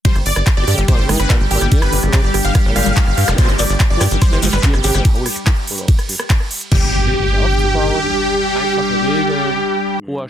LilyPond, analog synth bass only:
\new Staff \with { instrumentName = "Analog synth bass" } { \clef bass \time 4/4 \tempo 4 = 144 r16 g,,16 g,,16 g,,16 r16 g,,16 g,16 g,,16 r16 g,,16 g,,16 g,,16 r16 g,,16 aes,,16 g,,16 | r16 g,,16 g,,16 g,,16 r16 g,,16 g,,16 g,,16 r16 g,,16 g,,16 g,,16 r16 g,,16 g,16 f,,16 | r16 g,,16 g,,16 g,,16 r16 g,,16 g,16 g,,16 r16 g,,16 g,,16 g,,16 r16 g,,16 aes,,16 g,,16 | r1 |
g,,2. r4 | r1 | }